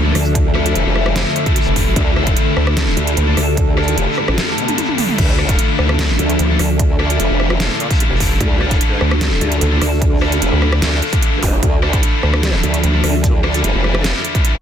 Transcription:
Already playing: D2 D3 F3 A3 D4 A4 E5
0.05 D4 E4 F4 A4
0.15 D2, cross-stick, open hi-hat
0.35 kick, closed hi-hat
0.55 D4 E4 F4 A4, cross-stick
0.66 closed hi-hat
0.75 F1, closed hi-hat
0.86 F1
0.96 cross-stick
1.06 cross-stick
1.15 D4 E4 F4 A4, snare, closed hi-hat
1.36 closed hi-hat
1.46 kick, closed hi-hat
1.56 closed hi-hat
1.66 F1
1.76 kick, open hi-hat
1.96 D2 G4, kick, closed hi-hat
2.16 D4 E4 F4 A4, cross-stick
2.21 A5
2.27 kick, closed hi-hat
2.37 closed hi-hat
2.57 D2, cross-stick
2.67 cross-stick
2.77 snare, closed hi-hat
2.97 D2, closed hi-hat
3.07 closed hi-hat
3.17 D2, closed hi-hat
3.27 D4 E4 F4 A4
3.37 D2, cross-stick, open hi-hat
3.57 kick, closed hi-hat
3.77 D4 E4 F4 A4, cross-stick
3.88 closed hi-hat
3.98 F1, closed hi-hat
4.18 cross-stick
4.28 A1, cross-stick
4.38 D4 E4 F4 A4, snare, closed hi-hat, high tom
4.48 high tom
4.58 closed hi-hat
4.68 closed hi-hat, mid tom
4.78 closed hi-hat, mid tom
4.89 mid tom
4.98 mid tom, open hi-hat
5.09 mid tom
5.18 D2 F3 D4, kick, closed hi-hat, crash
5.38 D4 E4 F4 A4, cross-stick
5.43 E5
5.49 kick, closed hi-hat
5.59 closed hi-hat
5.79 D2, cross-stick
5.89 cross-stick
5.99 snare, closed hi-hat
6.19 D2, closed hi-hat
6.30 closed hi-hat
6.39 D2, closed hi-hat
6.49 D4 E4 F4 A4
6.59 D2, cross-stick, open hi-hat
6.79 kick, closed hi-hat
6.99 D4 E4 F4 A4, cross-stick
7.10 closed hi-hat
7.20 F1, closed hi-hat
7.30 F1
7.40 cross-stick
7.50 cross-stick
7.60 D4 E4 F4 A4, snare, closed hi-hat
7.80 closed hi-hat
7.91 kick, closed hi-hat
8.00 closed hi-hat
8.11 F1
8.20 kick, open hi-hat
8.41 D2 A4, kick, closed hi-hat
8.60 D4 E4 F4 A4, cross-stick
8.71 kick, closed hi-hat
8.81 closed hi-hat
9.01 D2, cross-stick
9.11 cross-stick
9.21 snare, closed hi-hat
9.41 D2, closed hi-hat
9.52 closed hi-hat
9.61 D2, closed hi-hat
9.71 D4 E4 F4 A4
9.81 D2, cross-stick, open hi-hat
10.02 kick, closed hi-hat
10.21 D4 E4 F4 A4, cross-stick
10.32 closed hi-hat
10.42 F1, closed hi-hat
10.52 D2
10.62 cross-stick
10.72 cross-stick
10.82 D2 D4 E4 F4 A4, snare, closed hi-hat
11.02 closed hi-hat
11.13 kick, closed hi-hat
11.22 closed hi-hat
11.43 F1, kick, open hi-hat, zap
11.63 D2 F3, kick, closed hi-hat
11.82 D4 E4 F4 A4, cross-stick
11.88 E5
11.93 kick, closed hi-hat
12.03 closed hi-hat
12.23 D2, cross-stick
12.34 cross-stick
12.43 snare, closed hi-hat
12.63 D2, closed hi-hat
12.74 closed hi-hat
12.84 D2, closed hi-hat
12.94 D4 E4 F4 A4
13.04 D2, cross-stick, open hi-hat
13.24 kick, closed hi-hat
13.44 D4 E4 F4 A4, cross-stick
13.54 closed hi-hat
13.64 F1, closed hi-hat
13.74 F1
13.84 cross-stick
13.95 cross-stick
14.04 D4 E4 F4 A4, snare, closed hi-hat
14.25 closed hi-hat
14.35 kick, closed hi-hat
14.45 closed hi-hat
14.55 F1

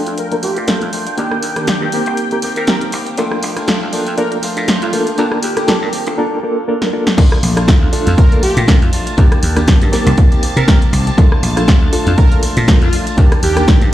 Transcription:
Already playing: F3 A3 D4 F4 A4 G5
0.07 F2, closed hi-hat
0.18 A#4, closed hi-hat
0.32 A#3 D4 F4 A4 A#4, closed hi-hat
0.42 F3 A3 D4 F4 G4, open hi-hat
0.57 A#2 A3 D4 F4, closed hi-hat
0.67 F3 A3 A#3 D4 F4 A4 A#4, snare, closed hi-hat
0.81 F2, closed hi-hat
0.92 F3 A3 D4 F4, open hi-hat
1.06 A3 D4 F4, closed hi-hat
1.17 D#2 D#3 A#3 D4 D#4 G4 A#4, closed hi-hat
1.31 cross-stick
1.43 D#2, open hi-hat
1.56 D#3 A#3 D4 G4 A#4, cross-stick, closed hi-hat
1.67 D#3 A#3 D4 G4, snare, closed hi-hat
1.81 G2
1.92 D#3 A#3 C4 D#4 G4 A#4, open hi-hat
2.06 C2, closed hi-hat
2.17 closed hi-hat
2.31 A#3 C4 D#4 G4 A#4, closed hi-hat
2.42 D#3 A#3 C4 G4, open hi-hat
2.56 C3 A#4, closed hi-hat
2.67 D#3 A#3 C4 D#4 G4 A#4, snare, closed hi-hat
2.81 closed hi-hat
2.92 C2 D#3 A#3 C4 G4, open hi-hat
3.06 A#3 C4 G4, closed hi-hat
3.17 A#1 F3 A3 A#3 D4 F4 A4 A#4, closed hi-hat
3.31 cross-stick
3.43 A#1, open hi-hat
3.57 A3 D4 F4 A4, cross-stick, closed hi-hat
3.68 F3 A3 D4 F4, snare, closed hi-hat
3.82 D2 A3 D4 F4
3.93 F3 A3 A#3 D4 F4 A4 A#4, open hi-hat
4.07 F2, closed hi-hat
4.17 A#3 D4 F4 A4 A#4, closed hi-hat
4.32 closed hi-hat
4.42 F3 A3 D4 F4, open hi-hat
4.57 A#2 D4 F4 A4, closed hi-hat
4.68 F3 A3 D4 F4, snare, closed hi-hat
4.82 F2 F4, closed hi-hat
4.92 F3 A3 A#3 D4 F4 A4 A#4, open hi-hat
5.06 A3 D4 F4, closed hi-hat
5.18 D#3 A#3 D4 F4 G4 A4 A#4, closed hi-hat
5.32 muted slap bass stroke, cross-stick
5.43 D#2 G4, open hi-hat
5.57 A#3 D4 F4 G4 A4 A#4, cross-stick, closed hi-hat
5.67 D#3 A#3 D4 F4 G4 A4 A#4, snare, closed hi-hat
5.82 G2 A#3 D4 G4
5.92 D#3 A#3 C4 G4, open hi-hat
6.07 C2 A#3 D4 F4 A4 A#4, closed hi-hat
6.18 A#3 D4 F4 A4 A#4
6.43 A#3 D4 F4 A4 A#4
6.68 A#3 D4 F4 A4 A#4
6.82 snare
6.93 A#3 D4 F4 A4 A#4
7.07 snare
7.17 A#1 F3 A3 A#3 D4 F4 A4 A#4 A5, kick, closed hi-hat, crash
7.32 cross-stick
7.43 A#1, open hi-hat
7.56 A3 D4 F4 A4, cross-stick, closed hi-hat
7.67 F3 D4 F4, kick, snare, closed hi-hat
7.82 D2
7.92 F3 A3 D4 F4 A4, muted slap bass stroke, open hi-hat
8.06 F2 A3 D4 F4, closed hi-hat
8.18 A#4, kick, closed hi-hat
8.31 A3 A#3 D4 F4 A4 A#4, closed hi-hat
8.42 F3 A3 D4 F4 G4, open hi-hat
8.57 A#2, closed hi-hat
8.68 A3 A#3 D4 F4 A4 A#4, kick, snare, closed hi-hat
8.82 F2, closed hi-hat
8.92 F3 A3 D4 F4, open hi-hat
9.06 A3 D4 F4, closed hi-hat
9.17 D#2 D#3 A#3 D4 D#4 G4 A#4, kick, closed hi-hat
9.32 muted slap bass stroke, cross-stick, closed hi-hat
9.43 D#2, open hi-hat
9.56 D#3 A#3 D4 G4 A#4, cross-stick, closed hi-hat
9.68 D#3 A#3 D4 G4, kick, snare, closed hi-hat
9.82 G2, closed hi-hat
9.92 D#3 A#3 C4 D#4 G4 A#4, muted slap bass stroke, snare, open hi-hat
10.06 C2 A#3 C4 G4, closed hi-hat
10.18 kick, closed hi-hat
10.32 A#3 C4 D#4 G4 A#4, closed hi-hat
10.42 D#3 A#3 C4 G4, open hi-hat
10.56 C3 A#4, closed hi-hat
10.67 D#3 A#3 C4 D#4 G4 A#4, kick, snare, closed hi-hat
10.82 closed hi-hat
10.93 C2 D#3 A#3 C4 G4, open hi-hat
11.07 A#3 C4 G4, closed hi-hat
11.17 A#1 F3 A3 A#3 D4 F4 A4 A#4, kick, closed hi-hat
11.32 cross-stick
11.43 A#1, open hi-hat
11.56 A3 D4 F4 A4, cross-stick, closed hi-hat
11.68 F3 A3 D4, kick, snare, closed hi-hat
11.82 D2
11.92 F3 A3 D4 F4 A4, muted slap bass stroke, open hi-hat
12.06 F2 A3 D4 F4, closed hi-hat
12.17 A#4, kick, closed hi-hat
12.31 A3 A#3 D4 F4 A4 A#4, closed hi-hat
12.43 F3 A3 D4 F4, open hi-hat
12.57 A#2, closed hi-hat
12.67 F3 A3 A#3 D4 F4 A4 A#4, kick, snare, closed hi-hat
12.82 F2 F4, closed hi-hat
12.93 F3 A3 D4 F4, open hi-hat
13.06 A3 D4 F4, closed hi-hat
13.17 D#2 D#3 A#3 D4 D#4 G4 A#4, kick, closed hi-hat
13.32 muted slap bass stroke, cross-stick, closed hi-hat
13.43 D#2 G4, open hi-hat
13.56 D#3 A#3 D4 G4 A#4, cross-stick, closed hi-hat
13.68 D#3 A#3 D4, kick, snare, closed hi-hat
13.81 G2, closed hi-hat

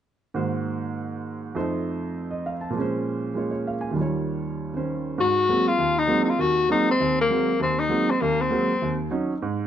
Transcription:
0.34 G#2 D#3 A#3 F#4 C5
1.55 F2 F3 A3 D#4 C5
2.31 D#5
2.46 F5
2.61 A5
2.70 A#2 F3
2.76 G#3 C#4
2.81 C5
3.34 G#3 A#3 F4 C#5
3.51 C#5
3.67 F5
3.81 G#5
3.91 D#2 D#3
3.96 G3 F4
4.01 C#5
4.74 D#3 C#4 C5
5.18 G#2 F#4
5.49 F#3 G#3 A#3 C4
5.68 F4
5.78 D#2
5.99 D#4
6.07 F#3 G#3 A#3 C4
6.24 D#4
6.29 F4
6.39 D#2 D#3 F#4
6.69 F#3 G#3 A#3 C4 D#4
6.91 C4
7.00 D#2
7.21 A#3
7.30 F#3 G#3 A#3 C4
7.59 D#2 C4
7.80 D#4
7.89 F#3 G#3 A#3 C4
8.10 C4
8.21 D#2 A#3
8.41 C4
8.50 F#3 G#3 A#3 C4
8.82 D#2
9.10 F#3 C#4 D#4
9.42 G#2

